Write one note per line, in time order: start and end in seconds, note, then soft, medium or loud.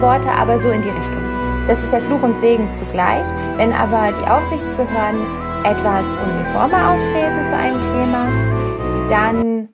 0.00 0.26 A1 medium
0.00 0.26 A2 medium
0.00 0.89 A2 medium
0.00 0.87 F#3 medium
0.00 0.32 E4 medium
0.00 0.87 F#4 medium
0.00 0.35 E5 medium
0.00 0.86 C6 medium
0.06 0.58 F#3 soft
0.06 0.89 F#3 soft
0.06 0.58 C4 soft
0.32 0.80 A1 medium
0.32 0.80 A2 medium
0.32 0.60 D4 medium
0.32 0.89 C5 soft
0.32 0.61 D5 medium
0.59 0.86 F#3 soft
0.59 0.86 C4 soft
0.59 0.87 C4 medium
0.59 0.88 C5 medium
0.86 1.34 B1 medium
0.86 1.35 B2 medium
0.86 1.94 B2 medium
0.86 1.98 E3 medium
0.86 2.72 B3 medium
0.86 1.79 G4 medium
0.86 2.75 B4 medium
0.86 2.72 B5 soft
1.14 1.67 G3 soft
1.14 1.97 G3 soft
1.14 1.67 B3 soft
1.14 1.67 E4 soft
1.41 1.88 B1 medium
1.41 1.89 B2 soft
1.41 2.47 B4 soft
1.68 1.95 G3 soft
1.68 1.93 B3 soft
1.68 1.97 E4 soft
1.68 1.95 E4 soft
1.94 2.42 B1 medium
1.94 3.04 B2 soft
1.94 2.42 B2 medium
1.94 2.76 D#3 soft
1.94 2.21 F#3 soft
1.94 2.21 B3 soft
1.94 2.21 D#4 soft
1.94 2.74 F#4 soft
2.22 2.75 F#3 soft
2.22 4.07 B3 soft
2.22 2.74 B3 soft
2.22 2.74 D#4 soft
2.48 2.96 B1 medium
2.48 2.96 B2 medium
2.48 3.54 B4 soft
2.75 3.02 F#3 soft
2.75 3.02 B3 soft
2.75 3.05 D#4 soft
2.75 3.02 D#4 soft
3.01 3.49 E1 medium
3.01 3.49 E2 medium
3.01 5.13 E3 medium
3.01 4.04 E3 medium
3.01 4.05 E4 soft
3.01 3.52 G4 medium
3.01 3.57 G5 medium
3.01 4.04 B5 medium
3.29 3.81 E3 soft
3.29 3.80 B3 soft
3.29 3.81 E4 soft
3.55 4.02 E1 medium
3.55 4.02 E2 medium
3.55 3.67 E4 medium
3.55 4.60 B4 soft
3.55 3.81 E5 medium
3.81 4.34 E3 medium
3.81 4.33 B3 soft
3.81 4.33 E4 soft
3.81 4.34 E4 soft
3.81 4.07 F#4 medium
3.81 3.93 F#5 medium
4.07 4.55 E1 medium
4.07 4.55 E2 medium
4.07 4.60 E3 medium
4.07 4.34 E4 medium
4.07 4.60 E4 soft
4.07 4.19 E5 medium
4.07 4.60 B5 medium
4.34 4.87 E3 soft
4.34 4.86 B3 soft
4.34 4.61 C4 soft
4.34 4.86 E4 soft
4.34 4.46 C5 medium
4.60 5.08 E1 medium
4.60 5.07 E2 medium
4.60 5.13 E3 medium
4.60 4.72 B3 medium
4.60 5.13 E4 medium
4.60 4.73 B4 medium
4.60 5.16 B4 soft
4.60 5.16 B5 soft
4.87 5.13 E3 soft
4.87 5.13 B3 medium
4.87 5.13 C4 medium
4.87 5.39 E4 soft
4.87 5.12 E4 soft
4.87 5.15 C5 medium
5.12 5.60 E1 medium
5.12 5.60 E2 medium
5.12 5.39 E3 soft
5.12 7.21 E3 medium
5.12 6.67 E3 medium
5.12 5.39 C4 soft
5.12 5.24 D4 medium
5.12 5.38 E4 soft
5.12 6.67 E4 medium
5.12 5.42 D5 medium
5.12 6.70 C6 medium
5.39 5.92 E3 soft
5.39 5.92 C4 soft
5.39 5.65 E4 medium
5.39 5.91 E4 medium
5.39 6.44 E4 soft
5.39 5.67 E5 medium
5.65 6.12 E1 medium
5.65 6.13 E2 medium
5.65 5.91 F#4 medium
5.65 5.94 F#5 medium
5.91 6.44 E3 medium
5.91 6.43 C4 medium
5.91 6.18 E4 medium
5.91 6.44 E4 medium
5.91 6.95 A4 medium
5.91 6.19 E5 medium
6.17 6.64 E1 medium
6.17 6.64 E2 medium
6.17 7.24 C4 soft
6.17 6.29 F#4 medium
6.17 6.44 F#5 medium
6.44 6.94 E3 soft
6.44 6.95 C4 medium
6.44 7.47 E4 soft
6.44 6.95 E4 medium
6.44 6.70 G4 medium
6.44 6.56 G5 medium
6.70 7.16 E1 medium
6.70 7.16 E2 medium
6.70 7.21 E3 medium
6.70 7.21 E4 medium
6.70 7.21 A4 medium
6.70 7.24 C5 soft
6.70 7.20 A5 medium
6.70 7.24 C6 medium
6.95 7.21 E3 medium
6.95 7.21 C4 medium
6.95 7.22 E4 medium
6.95 7.24 A4 soft
7.21 7.68 E1 medium
7.21 7.67 E2 medium
7.21 8.28 E3 medium
7.21 7.73 E3 medium
7.21 7.72 E4 medium
7.21 7.73 G4 medium
7.21 7.72 G5 medium
7.21 7.73 B5 medium
7.47 7.98 E3 medium
7.47 7.99 B3 soft
7.47 7.99 E4 soft
7.47 7.99 E4 medium
7.73 8.19 E1 medium
7.73 8.20 E2 medium
7.73 8.25 E3 medium
7.73 8.28 E4 medium
7.73 8.26 E4 medium
7.73 8.28 B4 medium
7.73 8.24 E5 medium
7.73 8.28 B5 medium
7.99 8.25 E3 medium
7.99 8.25 B3 soft
7.99 8.28 E4 medium
7.99 8.26 E4 medium
8.25 8.72 A1 medium
8.25 8.81 A2 medium
8.25 8.72 A2 medium
8.25 8.51 F#3 medium
8.25 8.51 A3 soft
8.25 8.78 A3 medium
8.25 8.52 C4 medium
8.25 8.51 C4 medium
8.25 8.78 F#4 medium
8.25 8.52 C5 medium
8.25 8.79 C6 medium
8.51 8.77 F#3 soft
8.51 8.78 A3 soft
8.51 8.77 C4 soft
8.51 8.78 D4 medium
8.51 9.04 F#4 soft
8.51 9.05 C5 soft
8.51 8.78 D5 medium
8.78 9.26 B1 medium
8.78 9.35 B2 medium
8.78 9.26 B2 medium
8.78 9.04 F#3 soft
8.78 9.32 A3 medium
8.78 9.04 A3 soft
8.78 9.04 C4 soft
8.78 9.32 D#4 medium
8.78 9.32 F#4 medium
8.78 9.31 D#5 medium
8.78 9.32 C6 medium
9.05 9.32 F#3 soft
9.05 9.32 A3 soft
9.05 9.32 C4 soft
9.05 9.35 F#4 soft
9.05 9.35 C5 soft
9.32 9.43 E1 medium
9.32 9.43 E2 medium
9.32 9.43 E3 soft
9.32 9.43 E3 medium
9.32 9.43 G3 soft
9.32 9.43 G3 medium
9.32 9.43 B3 soft
9.32 9.43 E4 medium
9.32 9.43 E5 medium
9.32 9.43 B5 medium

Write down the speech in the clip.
Worte, aber so in die Richtung. Das ist ja Fluch und Segen zugleich. Wenn aber die Aufsichtsbehörden etwas uniformer auftreten zu einem Thema, dann,